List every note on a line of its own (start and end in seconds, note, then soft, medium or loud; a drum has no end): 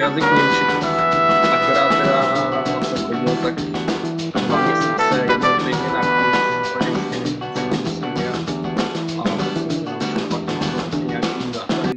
0.00 0.15 D3 medium
0.06 0.20 B3 soft
0.06 0.20 D4 soft
0.06 0.21 F#4 medium
0.06 high conga medium
0.06 shekere soft
0.20 0.34 D2 medium
0.20 0.78 B2 medium
0.20 0.46 D3 medium
0.20 0.78 G3 medium
0.20 0.40 G3 medium
0.20 0.40 B3 medium
0.20 0.40 D4 medium
0.20 0.40 F#4 medium
0.20 0.79 B4 loud
0.20 snare soft
0.20 closed hi-hat soft
0.20 shekere medium
0.36 0.67 E3 medium
0.36 0.67 A3 medium
0.36 0.67 D4 medium
0.36 0.67 G4 medium
0.36 muted fingered electric bass stroke soft
0.36 snare soft
0.36 high conga loud
0.36 shekere soft
0.50 0.77 E2 medium
0.50 closed hi-hat medium
0.50 high conga medium
0.50 shekere loud
0.67 0.93 D3 medium
0.67 0.82 B3 soft
0.67 0.82 D4 medium
0.67 0.82 F#4 medium
0.67 snare soft
0.67 shekere soft
0.81 1.07 E2 medium
0.81 3.22 E3 medium
0.81 1.02 G3 medium
0.81 3.22 B3 medium
0.81 1.02 B3 medium
0.81 1.02 D4 medium
0.81 1.02 F#4 medium
0.81 kick medium
0.81 open hi-hat medium
0.81 high conga medium
0.81 low conga medium
0.81 shekere medium
0.85 3.24 E5 loud
0.98 1.10 E3 medium
0.98 kick medium
0.98 closed hi-hat medium
0.98 shekere soft
1.11 1.37 E2 medium
1.11 1.38 D3 medium
1.11 1.49 E3 medium
1.11 1.49 A3 medium
1.11 1.49 D4 medium
1.11 1.49 G4 medium
1.11 kick medium
1.11 closed hi-hat medium
1.11 shekere loud
1.29 1.44 B3 soft
1.29 1.43 D4 soft
1.29 1.43 F#4 medium
1.29 kick medium
1.29 snare soft
1.29 high conga medium
1.29 shekere soft
1.43 1.69 E3 medium
1.43 1.63 G3 medium
1.43 1.63 B3 medium
1.43 1.63 D4 medium
1.43 1.64 F#4 medium
1.43 muted fingered electric bass stroke soft
1.43 snare medium
1.43 closed hi-hat medium
1.43 high conga medium
1.43 shekere medium
1.59 1.71 B1 medium
1.59 snare soft
1.59 shekere soft
1.74 closed hi-hat medium
1.74 shekere medium
1.90 2.02 D3 medium
1.90 2.02 E3 medium
1.90 2.05 B3 soft
1.90 2.05 D4 soft
1.90 2.05 F#4 medium
1.90 snare medium
1.90 shekere soft
2.04 2.34 E3 medium
2.04 2.29 F#3 medium
2.04 2.24 G3 medium
2.04 2.35 A3 medium
2.04 2.24 B3 medium
2.04 2.35 D4 medium
2.04 2.24 D4 medium
2.04 2.25 F#4 medium
2.04 2.35 G4 medium
2.04 kick medium
2.04 open hi-hat medium
2.04 high conga medium
2.04 low conga medium
2.04 shekere medium
2.20 2.57 B1 medium
2.20 snare soft
2.20 closed hi-hat medium
2.20 shekere soft
2.35 2.60 D3 medium
2.35 closed hi-hat medium
2.35 shekere medium
2.51 2.65 B3 soft
2.51 2.66 D4 medium
2.51 2.66 F#4 medium
2.51 shekere soft
2.65 2.79 B1 medium
2.65 2.91 D3 medium
2.65 2.85 B3 medium
2.65 2.86 D4 medium
2.65 2.86 F#4 medium
2.65 closed hi-hat medium
2.65 shekere medium
2.81 3.12 E3 medium
2.81 3.12 A3 loud
2.81 3.12 D4 medium
2.81 3.12 G4 loud
2.81 muted fingered electric bass stroke soft
2.81 snare soft
2.81 closed hi-hat medium
2.81 high conga loud
2.81 shekere soft
2.96 3.10 E2 medium
2.96 3.09 E3 medium
2.96 kick medium
2.96 closed hi-hat medium
2.96 high conga medium
2.96 shekere loud
3.13 3.37 D3 medium
3.13 3.26 B3 medium
3.13 3.27 D4 medium
3.13 3.27 F#4 medium
3.13 shekere soft
3.26 3.52 E3 medium
3.26 3.46 G3 medium
3.26 3.46 B3 medium
3.26 3.47 D4 medium
3.26 3.47 F#4 medium
3.26 kick medium
3.26 open hi-hat medium
3.26 high conga medium
3.26 low conga medium
3.26 shekere medium
3.43 3.54 E3 medium
3.43 kick medium
3.43 closed hi-hat soft
3.43 shekere soft
3.57 3.96 E2 loud
3.57 3.82 D3 medium
3.57 3.93 E3 medium
3.57 3.94 A3 medium
3.57 3.94 D4 medium
3.57 3.94 G4 medium
3.57 kick medium
3.57 closed hi-hat medium
3.57 shekere medium
3.74 3.88 B3 soft
3.74 3.88 D4 medium
3.74 3.88 F#4 medium
3.74 kick medium
3.74 snare soft
3.74 shekere soft
3.88 4.13 E3 medium
3.88 4.08 G3 medium
3.88 4.08 B3 medium
3.88 4.08 D4 medium
3.88 4.08 F#4 medium
3.88 snare medium
3.88 closed hi-hat medium
3.88 high conga loud
3.88 shekere medium
4.03 4.29 E3 medium
4.03 closed hi-hat medium
4.03 shekere soft
4.19 closed hi-hat medium
4.19 shekere medium
4.35 4.46 G2 medium
4.35 4.47 D3 medium
4.35 4.49 B3 soft
4.35 4.49 D4 soft
4.35 4.50 F#4 medium
4.35 snare medium
4.35 shekere soft
4.48 4.94 G2 medium
4.48 4.94 D3 medium
4.48 4.79 E3 medium
4.48 4.69 G3 medium
4.48 4.75 G3 medium
4.48 4.79 A3 medium
4.48 4.69 B3 medium
4.48 4.79 D4 medium
4.48 4.69 D4 medium
4.48 4.69 F#4 medium
4.48 4.80 G4 medium
4.48 kick medium
4.48 open hi-hat medium
4.48 high conga medium
4.48 low conga medium
4.48 shekere medium
4.53 4.95 G4 medium
4.65 4.91 E3 medium
4.65 closed hi-hat medium
4.65 shekere soft
4.80 5.05 D3 loud
4.80 closed hi-hat medium
4.80 shekere medium
4.97 5.11 A2 medium
4.97 5.11 E3 medium
4.97 5.12 B3 soft
4.97 5.10 D4 soft
4.97 5.11 F#4 medium
4.97 5.12 A4 medium
4.97 high conga medium
4.97 shekere soft
5.10 5.24 D2 medium
5.10 5.36 D3 medium
5.10 5.30 G3 medium
5.10 5.30 D4 medium
5.10 5.31 F#4 medium
5.10 closed hi-hat medium
5.10 shekere medium
5.27 5.33 B2 medium
5.27 5.57 E3 medium
5.27 5.35 G3 medium
5.27 5.57 A3 medium
5.27 5.57 D4 medium
5.27 5.58 G4 medium
5.27 5.35 B4 medium
5.27 muted fingered electric bass stroke soft
5.27 high conga loud
5.27 shekere soft
5.40 5.66 E2 medium
5.40 5.54 D3 medium
5.40 5.55 E3 medium
5.40 5.56 G3 medium
5.40 5.57 D5 loud
5.40 closed hi-hat medium
5.40 high conga medium
5.40 shekere medium
5.57 5.83 D3 medium
5.57 5.71 B3 soft
5.57 5.71 D4 soft
5.57 5.72 F#4 medium
5.57 snare soft
5.57 shekere soft
5.72 5.97 E2 medium
5.72 6.90 B2 medium
5.72 5.91 G3 medium
5.72 6.91 G3 medium
5.72 5.91 B3 medium
5.72 5.92 D4 medium
5.72 5.92 F#4 medium
5.72 6.91 B4 loud
5.72 kick medium
5.72 snare soft
5.72 open hi-hat medium
5.72 low conga medium
5.72 shekere medium
5.88 6.01 E3 medium
5.88 kick medium
5.88 closed hi-hat soft
5.88 shekere soft
6.02 6.27 E2 loud
6.02 6.28 D3 medium
6.02 6.39 E3 medium
6.02 6.39 A3 medium
6.02 6.39 D4 medium
6.02 6.39 G4 medium
6.02 kick medium
6.02 closed hi-hat medium
6.02 shekere medium
6.18 6.31 B3 soft
6.18 6.33 D4 soft
6.18 6.32 F#4 medium
6.18 kick medium
6.18 shekere soft
6.32 6.58 E3 medium
6.32 6.52 G3 medium
6.32 6.52 B3 medium
6.32 6.53 F#4 medium
6.32 muted fingered electric bass stroke soft
6.32 snare medium
6.32 closed hi-hat soft
6.32 high conga medium
6.32 shekere medium
6.50 6.61 B1 medium
6.50 shekere soft
6.64 closed hi-hat medium
6.64 shekere medium
6.80 6.92 D3 medium
6.80 6.92 E3 medium
6.80 6.93 B3 soft
6.80 6.94 D4 soft
6.80 6.94 F#4 medium
6.80 snare medium
6.80 high conga medium
6.80 shekere soft
6.94 7.24 E3 medium
6.94 7.20 F#3 medium
6.94 7.14 G3 medium
6.94 7.24 A3 medium
6.94 7.14 B3 medium
6.94 7.25 D4 medium
6.94 7.14 D4 medium
6.94 7.14 F#4 medium
6.94 7.25 G4 medium
6.94 kick medium
6.94 open hi-hat medium
6.94 high conga medium
6.94 low conga medium
6.94 shekere medium
7.11 7.47 B1 medium
7.11 snare soft
7.11 closed hi-hat medium
7.11 shekere soft
7.25 7.50 D3 loud
7.25 closed hi-hat medium
7.25 shekere medium
7.41 7.56 B3 medium
7.41 7.56 D4 soft
7.41 7.56 F#4 medium
7.41 shekere soft
7.55 7.69 B1 medium
7.55 7.81 D3 medium
7.55 7.75 G3 medium
7.55 7.76 B3 medium
7.55 7.76 D4 medium
7.55 7.76 F#4 medium
7.55 closed hi-hat medium
7.55 shekere medium
7.71 8.02 E3 loud
7.71 8.02 A3 medium
7.71 8.02 D4 medium
7.71 8.03 G4 loud
7.71 muted fingered electric bass stroke soft
7.71 snare soft
7.71 closed hi-hat medium
7.71 high conga loud
7.71 low conga medium
7.71 shekere soft
7.85 8.00 E2 medium
7.85 8.00 E3 medium
7.85 kick medium
7.85 closed hi-hat medium
7.85 high conga medium
7.85 shekere medium
8.02 8.28 D3 medium
8.02 8.16 B3 medium
8.02 8.17 D4 medium
8.02 8.17 F#4 medium
8.02 shekere soft
8.16 8.32 F#2 medium
8.16 8.37 G3 medium
8.16 8.37 B3 medium
8.16 8.37 D4 medium
8.16 8.37 F#4 medium
8.16 kick medium
8.16 open hi-hat medium
8.16 low conga medium
8.16 shekere medium
8.33 8.46 E2 medium
8.33 8.45 E3 medium
8.33 kick medium
8.33 snare soft
8.33 closed hi-hat medium
8.33 shekere soft
8.47 8.86 E2 medium
8.47 8.72 D3 loud
8.47 8.84 E3 medium
8.47 8.84 A3 medium
8.47 8.84 D4 medium
8.47 8.84 G4 medium
8.47 kick medium
8.47 closed hi-hat medium
8.47 shekere medium
8.63 8.78 B3 medium
8.63 8.78 D4 medium
8.63 8.79 F#4 medium
8.63 kick medium
8.63 high conga medium
8.63 shekere soft
8.77 9.03 E3 medium
8.77 8.98 G3 medium
8.77 8.98 B3 medium
8.77 8.98 D4 medium
8.77 8.98 F#4 medium
8.77 snare medium
8.77 closed hi-hat medium
8.77 high conga medium
8.77 shekere medium
8.94 9.20 E3 medium
8.94 snare soft
8.94 closed hi-hat medium
8.94 shekere soft
9.08 closed hi-hat medium
9.08 shekere loud
9.24 9.37 G2 medium
9.24 9.37 D3 medium
9.24 9.39 B3 soft
9.24 9.39 D4 medium
9.24 9.40 F#4 soft
9.24 snare medium
9.24 high conga medium
9.24 shekere soft
9.38 9.69 E3 medium
9.38 9.65 F#3 medium
9.38 9.59 G3 medium
9.38 9.69 A3 medium
9.38 9.59 B3 medium
9.38 9.69 D4 medium
9.38 9.59 D4 medium
9.38 9.60 F#4 medium
9.38 9.70 G4 medium
9.38 kick medium
9.38 open hi-hat medium
9.38 high conga medium
9.38 low conga medium
9.38 shekere medium
9.56 9.81 E3 medium
9.56 closed hi-hat medium
9.56 shekere soft
9.70 9.95 D3 loud
9.70 closed hi-hat medium
9.70 shekere medium
9.86 10.00 B3 soft
9.86 10.01 D4 medium
9.86 10.01 F#4 medium
9.86 shekere soft
10.00 10.14 D2 medium
10.00 10.26 D3 medium
10.00 10.20 G3 medium
10.00 10.21 B3 medium
10.00 10.21 D4 medium
10.00 10.21 F#4 medium
10.00 closed hi-hat medium
10.00 shekere medium
10.16 10.46 E3 medium
10.16 10.47 A3 medium
10.16 10.47 D4 medium
10.16 10.47 G4 medium
10.16 muted fingered electric bass stroke soft
10.16 snare soft
10.16 high conga loud
10.16 shekere soft
10.30 10.56 E2 medium
10.30 10.45 E3 medium
10.30 closed hi-hat medium
10.30 high conga medium
10.30 shekere medium
10.47 10.73 D3 medium
10.47 10.61 B3 medium
10.47 10.61 D4 medium
10.47 10.61 F#4 medium
10.47 snare soft
10.47 shekere soft
10.61 10.87 E2 medium
10.61 10.81 G3 medium
10.61 10.81 B3 medium
10.61 10.82 D4 medium
10.61 10.82 F#4 medium
10.61 kick medium
10.61 snare soft
10.61 open hi-hat medium
10.61 high conga medium
10.61 low conga medium
10.61 shekere medium
10.78 10.90 E3 medium
10.78 kick medium
10.78 snare soft
10.78 closed hi-hat medium
10.78 shekere soft
10.91 11.17 E2 loud
10.91 11.18 D3 loud
10.91 11.28 E3 medium
10.91 11.29 A3 medium
10.91 11.29 D4 medium
10.91 11.29 G4 medium
10.91 kick medium
10.91 closed hi-hat medium
10.91 shekere medium
11.09 11.22 B3 soft
11.09 11.22 D4 soft
11.09 11.23 F#4 medium
11.09 kick medium
11.09 shekere soft
11.22 11.48 E3 medium
11.22 11.42 G3 medium
11.22 11.43 B3 medium
11.22 11.43 D4 medium
11.22 11.43 F#4 medium
11.22 muted fingered electric bass stroke soft
11.22 snare medium
11.22 closed hi-hat soft
11.22 high conga loud
11.22 shekere medium
11.39 11.52 B1 medium
11.39 snare soft
11.39 shekere soft
11.53 closed hi-hat medium
11.53 shekere medium
11.69 11.82 D3 medium
11.69 11.83 E3 medium
11.69 11.84 B3 soft
11.69 11.84 D4 medium
11.69 11.85 F#4 medium
11.69 snare medium
11.69 shekere soft
11.84 11.92 E3 medium
11.84 11.92 F#3 medium
11.84 11.92 G3 medium
11.84 11.92 A3 medium
11.84 11.92 B3 medium
11.84 11.92 D4 medium
11.84 11.92 F#4 medium
11.84 11.92 G4 medium
11.84 kick medium
11.84 open hi-hat medium
11.84 high conga medium
11.84 low conga medium
11.84 shekere medium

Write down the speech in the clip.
jazyk Němčinu, akorát teda jsem chodil tak dva měsíce, jednou týdně na kurz španělštiny, předtím, jsem vyjel. A tam jsem se naučil fakt málo, jako nějaký základy